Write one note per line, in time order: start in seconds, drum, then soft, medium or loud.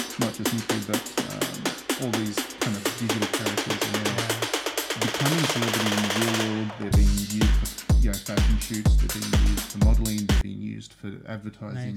0.10 snare soft
0.10 closed hi-hat soft
0.21 kick loud
0.21 snare medium
0.21 closed hi-hat medium
0.21 tambourine medium
0.34 closed hi-hat soft
0.45 snare medium
0.45 open hi-hat loud
0.45 tambourine medium
0.58 snare soft
0.58 closed hi-hat soft
0.69 kick loud
0.69 snare medium
0.69 snare loud
0.69 closed hi-hat medium
0.69 tambourine medium
0.82 closed hi-hat soft
0.94 snare medium
0.94 open hi-hat loud
0.94 tambourine medium
1.06 closed hi-hat soft
1.18 kick loud
1.18 snare medium
1.18 closed hi-hat medium
1.18 tambourine medium
1.30 snare soft
1.30 closed hi-hat soft
1.41 snare medium
1.41 open hi-hat loud
1.41 tambourine medium
1.54 closed hi-hat soft
1.65 kick loud
1.65 snare medium
1.65 snare loud
1.65 closed hi-hat medium
1.65 tambourine medium
1.78 closed hi-hat soft
1.89 snare medium
1.89 open hi-hat loud
1.89 tambourine medium
2.02 closed hi-hat soft
2.13 kick loud
2.13 snare medium
2.13 closed hi-hat medium
2.13 tambourine medium
2.26 closed hi-hat soft
2.37 snare medium
2.37 open hi-hat loud
2.37 tambourine medium
2.50 closed hi-hat soft
2.61 kick loud
2.61 snare medium
2.61 snare loud
2.61 closed hi-hat medium
2.61 open hi-hat medium
2.74 closed hi-hat soft
2.85 snare medium
2.85 open hi-hat loud
2.85 tambourine medium
2.98 closed hi-hat soft
3.09 kick loud
3.09 snare medium
3.09 closed hi-hat loud
3.09 tambourine medium
3.22 snare medium
3.22 snare soft
3.22 closed hi-hat soft
3.33 snare medium
3.33 open hi-hat loud
3.33 tambourine medium
3.46 snare medium
3.46 closed hi-hat soft
3.57 kick loud
3.57 snare medium
3.57 snare loud
3.57 closed hi-hat medium
3.57 tambourine medium
3.70 snare medium
3.70 closed hi-hat soft
3.81 snare loud
3.81 snare medium
3.81 open hi-hat loud
3.81 tambourine medium
3.94 snare medium
3.94 closed hi-hat soft
4.05 kick loud
4.05 snare medium
4.05 closed hi-hat medium
4.05 tambourine medium
4.18 snare medium
4.18 snare loud
4.18 closed hi-hat soft
4.18 tambourine medium
4.30 snare loud
4.30 open hi-hat loud
4.42 snare medium
4.42 closed hi-hat soft
4.42 tambourine medium
4.53 kick loud
4.53 snare loud
4.53 closed hi-hat medium
4.53 tambourine medium
4.66 snare medium
4.66 closed hi-hat soft
4.78 snare loud
4.78 open hi-hat loud
4.78 tambourine medium
4.90 snare medium
4.90 closed hi-hat soft
5.02 kick loud
5.02 snare loud
5.02 closed hi-hat loud
5.02 tambourine medium
5.08 snare medium
5.14 snare medium
5.14 snare soft
5.14 closed hi-hat soft
5.20 snare medium
5.25 snare loud
5.25 snare medium
5.25 open hi-hat loud
5.25 tambourine medium
5.32 snare medium
5.32 tambourine medium
5.38 snare medium
5.38 closed hi-hat soft
5.38 tambourine medium
5.43 snare medium
5.43 tambourine medium
5.49 kick loud
5.49 snare loud
5.49 closed hi-hat medium
5.56 snare medium
5.62 snare medium
5.62 closed hi-hat soft
5.68 snare medium
5.73 snare loud
5.73 snare medium
5.73 open hi-hat loud
5.73 tambourine medium
5.80 snare medium
5.86 snare medium
5.86 closed hi-hat soft
5.92 snare loud
5.97 kick loud
5.97 snare loud
5.97 closed hi-hat loud
5.97 tambourine medium
6.04 snare medium
6.10 snare loud
6.10 snare medium
6.10 closed hi-hat soft
6.10 tambourine medium
6.16 snare medium
6.22 snare loud
6.22 open hi-hat loud
6.28 snare medium
6.34 snare loud
6.34 closed hi-hat soft
6.34 tambourine medium
6.40 snare loud
6.69 high tom medium
6.82 mid tom medium
6.92 kick loud
6.92 closed hi-hat medium
6.92 crash loud
6.92 tambourine medium
7.06 snare soft
7.06 closed hi-hat soft
7.17 open hi-hat loud
7.17 tambourine medium
7.30 closed hi-hat soft
7.30 closed hi-hat medium
7.41 kick loud
7.41 snare loud
7.41 closed hi-hat medium
7.41 tambourine loud
7.54 closed hi-hat soft
7.65 open hi-hat loud
7.65 tambourine medium
7.78 snare soft
7.78 closed hi-hat medium
7.89 kick loud
7.89 closed hi-hat medium
7.89 tambourine medium
8.02 closed hi-hat soft
8.13 open hi-hat loud
8.13 tambourine medium
8.26 snare soft
8.26 closed hi-hat medium
8.37 kick loud
8.37 snare loud
8.37 closed hi-hat medium
8.37 tambourine medium
8.50 closed hi-hat soft
8.61 open hi-hat loud
8.61 tambourine medium
8.74 closed hi-hat soft
8.74 closed hi-hat medium
8.85 kick loud
8.85 closed hi-hat medium
8.85 tambourine medium
8.98 snare soft
8.98 closed hi-hat soft
9.09 snare loud
9.09 open hi-hat loud
9.09 tambourine medium
9.22 snare loud
9.22 closed hi-hat medium
9.22 tambourine medium
9.33 kick loud
9.33 snare loud
9.33 closed hi-hat medium
9.33 tambourine medium
9.46 snare loud
9.46 closed hi-hat soft
9.46 tambourine medium
9.57 snare soft
9.57 open hi-hat loud
9.57 tambourine medium
9.70 closed hi-hat medium
9.81 kick loud
9.81 closed hi-hat medium
9.81 tambourine medium
9.94 closed hi-hat soft
10.05 open hi-hat loud
10.05 tambourine medium
10.18 closed hi-hat medium
10.29 kick loud
10.29 snare loud
10.29 closed hi-hat medium
10.29 open hi-hat medium